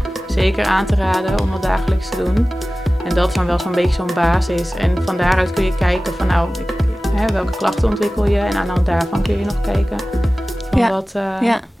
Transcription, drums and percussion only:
0.05 percussion blips soft
0.16 cross-stick medium
0.16 closed hi-hat medium
0.16 shaker medium
0.30 shaker medium
0.40 kick loud
0.40 percussion blips soft
0.40 high woodblock medium
0.40 shaker soft
0.64 closed hi-hat medium
0.64 shaker medium
0.79 percussion blips soft
0.79 shaker soft
0.89 kick loud
0.89 shaker soft
1.14 closed hi-hat medium
1.14 percussion blips soft
1.14 shaker medium
1.28 high woodblock medium
1.28 shaker medium
1.39 finger snap loud
1.39 kick loud
1.39 shaker soft
1.53 percussion blips soft
1.63 closed hi-hat medium
1.63 shaker medium
1.77 shaker medium
1.88 kick loud
1.88 percussion blips soft
1.88 shaker soft
2.12 cross-stick medium
2.12 closed hi-hat medium
2.12 high woodblock medium
2.12 shaker medium
2.25 percussion blips soft
2.25 shaker soft
2.37 kick loud
2.37 shaker soft
2.61 closed hi-hat medium
2.61 percussion blips soft
2.61 shaker medium
2.76 shaker soft
2.86 kick loud
2.86 shaker soft
3.00 percussion blips soft
3.00 high woodblock medium
3.11 closed hi-hat medium
3.11 shaker medium
3.24 shaker medium
3.35 finger snap loud
3.35 kick loud
3.35 percussion blips soft
3.35 shaker soft
3.60 closed hi-hat medium
3.60 cowbell medium
3.60 shaker medium
3.74 percussion blips soft
3.74 shaker soft
3.85 kick loud
3.85 high woodblock medium
3.85 shaker soft
4.09 cross-stick medium
4.09 closed hi-hat medium
4.09 percussion blips soft
4.09 shaker medium
4.23 shaker medium
4.34 kick loud
4.34 shaker soft
4.48 percussion blips soft
4.58 closed hi-hat medium
4.58 shaker loud
4.72 high woodblock medium
4.72 shaker soft
4.83 kick loud
4.83 percussion blips soft
4.83 shaker soft
5.07 closed hi-hat medium
5.07 shaker medium
5.21 percussion blips soft
5.21 shaker soft
5.32 finger snap loud
5.32 kick loud
5.32 shaker soft
5.57 closed hi-hat medium
5.57 percussion blips soft
5.57 high woodblock medium
5.57 shaker medium
5.71 shaker soft
5.81 kick loud
5.81 shaker soft
5.95 cowbell medium
5.95 percussion blips soft
6.06 cross-stick medium
6.06 closed hi-hat medium
6.06 shaker medium
6.20 shaker medium
6.30 kick loud
6.30 percussion blips soft
6.30 shaker soft
6.44 high woodblock medium
6.55 closed hi-hat medium
6.55 shaker medium
6.68 cross-stick medium
6.68 percussion blips soft
6.68 shaker soft
6.79 kick loud
6.79 shaker soft
7.04 closed hi-hat medium
7.04 percussion blips soft
7.04 shaker medium
7.18 shaker medium
7.28 finger snap loud
7.28 kick loud
7.28 high woodblock medium
7.28 shaker soft
7.43 percussion blips soft
7.53 closed hi-hat medium
7.53 cowbell medium
7.53 shaker medium
7.60 closed hi-hat medium
7.67 closed hi-hat medium
7.67 shaker medium
7.73 closed hi-hat medium
7.78 kick loud
7.78 shaker soft
7.92 percussion blips soft
8.02 cross-stick medium
8.02 closed hi-hat medium
8.02 shaker medium
8.17 shaker medium
8.27 kick loud
8.27 percussion blips soft
8.27 high woodblock medium
8.27 shaker soft
8.52 closed hi-hat medium
8.52 shaker medium
8.66 percussion blips soft
8.66 shaker soft
8.76 kick loud
8.76 shaker soft
9.00 closed hi-hat medium
9.00 percussion blips soft
9.00 shaker medium
9.15 high woodblock medium
9.15 shaker medium
9.26 finger snap loud
9.26 kick loud
9.26 shaker soft
9.39 percussion blips soft
9.50 closed hi-hat medium
9.50 shaker medium
9.64 shaker medium
9.75 kick loud
9.75 percussion blips soft
9.75 shaker soft
9.99 cross-stick medium
9.99 closed hi-hat loud
9.99 high woodblock medium
9.99 shaker medium
10.13 percussion blips soft
10.13 shaker medium
10.24 kick loud
10.24 shaker soft
10.48 closed hi-hat loud
10.48 percussion blips soft
10.48 shaker loud
10.63 shaker medium
10.72 kick loud
10.72 shaker soft

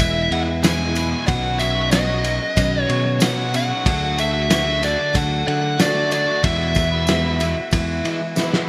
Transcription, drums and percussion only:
0.00 ride medium
0.32 ride medium
0.64 snare loud
0.64 ride loud
0.64 tambourine loud
0.95 ride medium
0.95 tambourine medium
1.27 kick loud
1.27 ride medium
1.27 tambourine soft
1.59 ride medium
1.59 tambourine medium
1.91 snare loud
1.91 ride loud
1.91 tambourine loud
2.24 ride medium
2.24 tambourine medium
2.57 kick medium
2.57 ride medium
2.57 tambourine medium
2.89 ride medium
3.20 snare loud
3.20 ride loud
3.20 tambourine loud
3.54 ride medium
3.54 tambourine medium
3.86 kick loud
3.86 ride loud
3.86 tambourine soft
4.18 ride medium
4.18 tambourine medium
4.50 snare loud
4.50 ride loud
4.50 tambourine medium
4.83 ride medium
4.83 tambourine medium
5.15 kick medium
5.15 ride medium
5.15 tambourine medium
5.48 ride medium
5.79 snare loud
5.79 ride loud
5.79 tambourine loud
6.11 ride medium
6.11 tambourine medium
6.43 kick loud
6.43 ride loud
6.43 tambourine soft
6.75 kick medium
6.75 ride medium
6.75 tambourine medium
7.07 snare loud
7.07 ride loud
7.07 tambourine medium
7.40 ride medium
7.40 tambourine medium
7.71 kick medium
7.71 ride loud
7.71 tambourine medium
8.05 ride medium
8.05 tambourine soft
8.36 snare medium
8.36 tambourine medium
8.53 snare medium

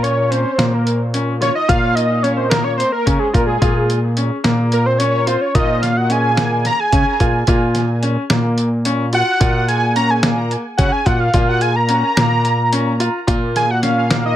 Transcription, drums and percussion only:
0.04 closed hi-hat medium
0.32 closed hi-hat medium
0.59 snare loud
0.59 closed hi-hat medium
0.87 closed hi-hat medium
1.14 closed hi-hat medium
1.42 snare soft
1.42 closed hi-hat medium
1.69 kick loud
1.69 closed hi-hat medium
1.97 closed hi-hat medium
2.24 closed hi-hat medium
2.51 snare loud
2.51 closed hi-hat medium
2.80 closed hi-hat medium
3.07 kick medium
3.07 closed hi-hat medium
3.34 kick medium
3.34 closed hi-hat medium
3.62 kick loud
3.62 closed hi-hat medium
3.90 closed hi-hat medium
4.17 closed hi-hat medium
4.44 snare loud
4.44 closed hi-hat medium
4.72 closed hi-hat medium
5.00 closed hi-hat medium
5.27 closed hi-hat medium
5.55 kick loud
5.55 closed hi-hat medium
5.83 snare soft
5.83 closed hi-hat medium
6.10 closed hi-hat medium
6.37 snare loud
6.37 closed hi-hat medium
6.65 snare soft
6.65 closed hi-hat medium
6.93 kick loud
6.93 closed hi-hat medium
7.20 kick medium
7.20 closed hi-hat medium
7.47 kick loud
7.47 closed hi-hat medium
7.75 snare soft
7.75 closed hi-hat medium
8.03 closed hi-hat medium
8.30 snare loud
8.30 closed hi-hat medium
8.58 closed hi-hat medium
8.85 closed hi-hat medium
9.13 closed hi-hat medium
9.41 kick loud
9.41 closed hi-hat medium
9.69 closed hi-hat medium
9.96 closed hi-hat medium
10.23 snare loud
10.23 closed hi-hat medium
10.51 closed hi-hat medium
10.79 kick loud
10.79 closed hi-hat medium
11.06 kick medium
11.06 closed hi-hat medium
11.34 kick loud
11.34 closed hi-hat medium
11.61 closed hi-hat medium
11.89 closed hi-hat medium
12.17 snare loud
12.17 closed hi-hat medium
12.45 closed hi-hat medium
12.73 closed hi-hat medium
13.00 closed hi-hat medium
13.28 kick loud
13.28 closed hi-hat medium
13.56 snare soft
13.56 closed hi-hat medium
13.83 snare soft
13.83 closed hi-hat medium
14.11 snare loud
14.11 closed hi-hat medium

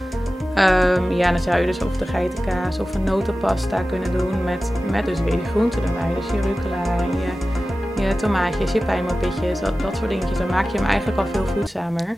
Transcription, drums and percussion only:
0.12 closed hi-hat medium
0.26 closed hi-hat soft
0.40 kick medium
0.40 closed hi-hat soft
0.68 closed hi-hat medium
0.82 closed hi-hat soft
0.96 kick medium
0.96 closed hi-hat soft
1.24 closed hi-hat medium
1.38 closed hi-hat soft
1.52 kick medium
1.52 closed hi-hat soft
1.80 closed hi-hat medium
1.95 closed hi-hat soft
2.09 kick medium
2.09 closed hi-hat soft
2.37 closed hi-hat medium
2.51 closed hi-hat soft
2.65 kick loud
2.65 closed hi-hat soft
2.93 closed hi-hat medium
3.07 closed hi-hat soft
3.21 kick medium
3.21 closed hi-hat soft
3.49 closed hi-hat medium
3.63 closed hi-hat soft
3.77 kick medium
3.77 closed hi-hat soft
4.05 closed hi-hat medium
4.19 closed hi-hat soft
4.33 kick medium
4.33 closed hi-hat soft
4.61 closed hi-hat medium
4.76 closed hi-hat soft
4.89 kick medium
4.89 closed hi-hat soft
5.17 closed hi-hat medium
5.31 closed hi-hat soft
5.45 kick medium
5.45 closed hi-hat soft
5.73 closed hi-hat medium
5.87 closed hi-hat soft
6.01 kick medium
6.01 closed hi-hat soft
6.29 closed hi-hat medium
6.43 closed hi-hat soft
6.57 kick medium
6.57 closed hi-hat soft
6.85 closed hi-hat medium
6.99 closed hi-hat soft
7.13 kick medium
7.13 closed hi-hat soft
7.41 closed hi-hat medium
7.55 closed hi-hat soft
7.69 kick medium
7.69 closed hi-hat soft
7.97 closed hi-hat medium
8.11 closed hi-hat soft
8.25 kick medium
8.25 closed hi-hat soft
8.53 closed hi-hat medium
8.67 closed hi-hat soft
8.81 kick medium
8.81 closed hi-hat soft
9.09 closed hi-hat medium
9.24 closed hi-hat soft
9.38 kick medium
9.38 closed hi-hat soft
9.66 closed hi-hat medium
9.80 closed hi-hat soft
9.94 kick medium
9.94 closed hi-hat soft
10.22 closed hi-hat medium
10.36 closed hi-hat soft
10.50 kick loud
10.50 closed hi-hat soft
10.78 closed hi-hat medium
10.92 closed hi-hat soft
11.06 kick medium
11.06 closed hi-hat soft
11.34 closed hi-hat medium
11.48 closed hi-hat soft
11.62 kick medium
11.62 closed hi-hat soft

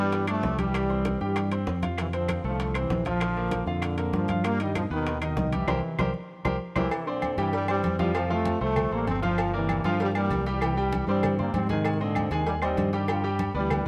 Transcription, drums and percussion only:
0.12 high bongo medium
0.12 high conga soft
0.12 high timbale medium
0.28 high conga soft
0.28 high timbale loud
0.28 claves medium
0.43 high bongo medium
0.43 low bongo medium
0.43 high conga medium
0.43 low timbale medium
0.58 high conga medium
0.58 high timbale medium
0.74 high bongo medium
0.74 high conga soft
0.74 high timbale medium
0.74 claves medium
0.90 high bongo soft
0.90 high conga soft
1.05 high bongo medium
1.05 high conga medium
1.05 high timbale medium
1.21 high bongo soft
1.21 high conga soft
1.36 high bongo medium
1.36 high conga soft
1.36 high timbale medium
1.36 claves medium
1.52 high conga soft
1.52 high timbale medium
1.67 high bongo medium
1.67 low bongo medium
1.67 high conga medium
1.82 high bongo soft
1.82 high conga medium
1.82 high timbale medium
1.98 high bongo medium
1.98 high conga soft
1.98 high timbale medium
1.98 claves medium
2.13 high conga soft
2.13 high timbale medium
2.28 high bongo medium
2.28 high conga medium
2.28 high timbale medium
2.28 claves medium
2.44 high conga soft
2.60 high bongo medium
2.60 high conga soft
2.60 high timbale medium
2.74 high conga soft
2.74 high timbale medium
2.74 claves medium
2.90 high bongo medium
2.90 low bongo medium
2.90 high conga medium
2.90 low timbale medium
3.05 high conga medium
3.05 high timbale medium
3.20 high bongo medium
3.20 high conga soft
3.20 high timbale medium
3.20 claves medium
3.36 high bongo soft
3.36 high conga soft
3.51 high bongo medium
3.51 high conga loud
3.51 high timbale medium
3.67 high bongo soft
3.67 high conga soft
3.82 high bongo medium
3.82 high conga soft
3.82 high timbale medium
3.82 claves medium
3.98 high conga soft
3.98 high timbale medium
4.13 high bongo medium
4.13 low bongo medium
4.13 high conga medium
4.28 high bongo soft
4.28 high conga medium
4.28 high timbale medium
4.44 high bongo medium
4.44 high conga soft
4.44 high timbale medium
4.44 claves medium
4.60 high conga soft
4.60 high timbale medium
4.75 high bongo medium
4.75 high conga medium
4.75 high timbale medium
4.75 claves medium
4.91 high conga soft
5.06 high bongo medium
5.06 high conga soft
5.06 high timbale medium
5.22 high conga soft
5.22 high timbale medium
5.22 claves medium
5.37 high bongo medium
5.37 low bongo medium
5.37 high conga medium
5.53 high conga medium
5.53 high timbale medium
5.68 low bongo loud
5.68 high conga medium
5.68 high timbale loud
5.68 claves loud
5.99 low bongo loud
5.99 high conga loud
5.99 high timbale loud
5.99 claves loud
6.45 low bongo loud
6.45 high conga loud
6.45 high timbale loud
6.45 claves loud
6.76 low bongo loud
6.76 high conga loud
6.76 high timbale medium
6.76 claves loud
6.91 cowbell loud
6.91 high conga soft
6.91 low agogo loud
6.91 claves medium
7.07 high conga soft
7.22 cowbell medium
7.22 high conga medium
7.22 low agogo loud
7.22 claves medium
7.38 cowbell medium
7.38 high conga soft
7.38 low agogo medium
7.53 cowbell loud
7.53 high conga soft
7.68 high conga soft
7.68 low agogo loud
7.68 claves medium
7.84 cowbell medium
7.84 high conga medium
7.84 low agogo medium
7.99 cowbell medium
7.99 high conga medium
8.14 cowbell loud
8.14 high conga soft
8.14 low agogo loud
8.14 claves medium
8.30 high conga soft
8.45 cowbell medium
8.45 high conga loud
8.45 low agogo medium
8.61 high conga soft
8.76 cowbell loud
8.76 high conga soft
8.76 low conga medium
8.76 low agogo loud
8.76 claves medium
8.92 high conga soft
9.07 cowbell medium
9.07 high conga medium
9.07 low timbale medium
9.07 low agogo medium
9.23 cowbell medium
9.23 high conga medium
9.38 cowbell loud
9.38 high conga soft
9.38 low agogo loud
9.38 claves medium
9.54 high conga soft
9.69 cowbell medium
9.69 high conga medium
9.69 low agogo loud
9.69 claves medium
9.84 cowbell medium
9.84 high conga soft
9.84 low agogo medium
10.00 cowbell loud
10.00 high conga soft
10.15 high conga soft
10.15 low agogo loud
10.15 claves medium
10.31 cowbell medium
10.31 high conga medium
10.31 low agogo medium
10.46 cowbell medium
10.61 cowbell loud
10.61 high conga soft
10.61 low agogo loud
10.61 claves medium
10.78 high conga soft
10.93 cowbell medium
10.93 high conga loud
10.93 low agogo medium
11.08 high conga soft
11.23 cowbell loud
11.23 high conga soft
11.23 low conga medium
11.23 low agogo loud
11.23 claves medium
11.39 high conga soft
11.39 low conga medium
11.54 cowbell medium
11.54 high conga medium
11.54 low agogo medium
11.69 cowbell medium
11.69 high conga medium
11.84 cowbell loud
11.84 high conga soft
11.84 low agogo loud
11.84 claves medium
12.01 high conga soft
12.15 cowbell medium
12.15 high conga medium
12.15 low agogo loud
12.15 claves medium
12.31 cowbell medium
12.31 high conga soft
12.31 low agogo medium
12.47 cowbell loud
12.47 high conga soft
12.62 high conga soft
12.62 low agogo loud
12.62 claves medium
12.77 cowbell medium
12.77 high conga medium
12.77 low agogo medium
12.93 cowbell medium
13.08 cowbell loud
13.08 high conga soft
13.08 low agogo loud
13.08 claves medium
13.24 high conga soft
13.39 cowbell medium
13.39 high conga loud
13.39 low agogo medium
13.55 high conga soft
13.70 cowbell loud
13.70 high conga soft
13.70 low conga medium
13.70 low agogo loud
13.70 claves medium

